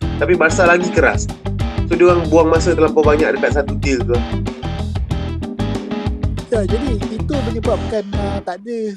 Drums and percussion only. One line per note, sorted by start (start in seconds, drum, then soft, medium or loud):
0.01 kick loud
0.01 closed hi-hat medium
0.01 low conga medium
0.19 closed hi-hat soft
0.33 closed hi-hat medium
0.33 muted conga soft
0.33 high conga medium
0.51 closed hi-hat medium
0.51 high conga medium
0.66 snare loud
0.66 closed hi-hat medium
0.66 muted conga soft
0.82 high conga medium
0.97 kick loud
0.97 closed hi-hat medium
0.97 muted conga soft
1.15 kick loud
1.15 closed hi-hat medium
1.29 snare soft
1.29 closed hi-hat loud
1.29 muted conga soft
1.29 low conga medium
1.47 closed hi-hat soft
1.60 kick loud
1.60 closed hi-hat medium
1.60 muted conga soft
1.60 high conga medium
1.78 kick medium
1.78 closed hi-hat soft
1.92 snare loud
1.92 closed hi-hat medium
1.92 high conga medium
2.10 closed hi-hat soft
2.25 open hi-hat medium
2.25 muted conga soft
2.25 low conga medium
2.40 closed hi-hat soft
2.56 kick loud
2.56 closed hi-hat medium
2.56 muted conga soft
2.56 low conga medium
2.72 closed hi-hat soft
2.87 closed hi-hat medium
2.87 muted conga soft
2.87 high conga medium
3.04 kick medium
3.04 closed hi-hat medium
3.04 high conga medium
3.19 snare loud
3.19 closed hi-hat medium
3.19 muted conga soft
3.37 high conga medium
3.51 kick loud
3.51 closed hi-hat medium
3.69 closed hi-hat medium
3.83 kick loud
3.83 snare soft
3.83 closed hi-hat loud
3.83 low conga medium
4.00 closed hi-hat soft
4.15 kick loud
4.15 closed hi-hat medium
4.15 muted conga soft
4.15 high conga medium
4.32 closed hi-hat medium
4.47 snare loud
4.47 closed hi-hat medium
4.47 high conga medium
4.64 closed hi-hat soft
4.79 open hi-hat medium
4.79 muted conga soft
4.79 low conga medium
4.95 kick loud
4.95 closed hi-hat medium
5.11 kick loud
5.11 closed hi-hat medium
5.11 low conga medium
5.29 closed hi-hat soft
5.43 closed hi-hat medium
5.43 high conga medium
5.60 closed hi-hat medium
5.60 high conga medium
5.75 snare loud
5.75 closed hi-hat medium
5.75 muted conga soft
5.92 high conga medium
6.06 kick loud
6.06 closed hi-hat medium
6.06 muted conga soft
6.24 kick loud
6.24 closed hi-hat medium
6.37 snare soft
6.37 closed hi-hat loud
6.37 muted conga soft
6.37 low conga medium
6.56 closed hi-hat soft
6.69 kick loud
6.69 closed hi-hat medium
6.69 muted conga soft
6.69 high conga medium
6.87 kick medium
6.87 closed hi-hat soft
7.02 snare loud
7.02 closed hi-hat medium
7.02 muted conga soft
7.02 high conga medium
7.20 closed hi-hat soft
7.34 open hi-hat medium
7.34 low conga medium
7.50 closed hi-hat medium
7.65 kick loud
7.65 snare loud
7.65 crash medium
8.14 kick loud
8.14 snare loud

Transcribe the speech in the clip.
Tapi Barca lagi keras. So dia orang buang masa terlampau banyak dekat satu deal tu. Ya, jadi itu menyebabkan uh, tak ada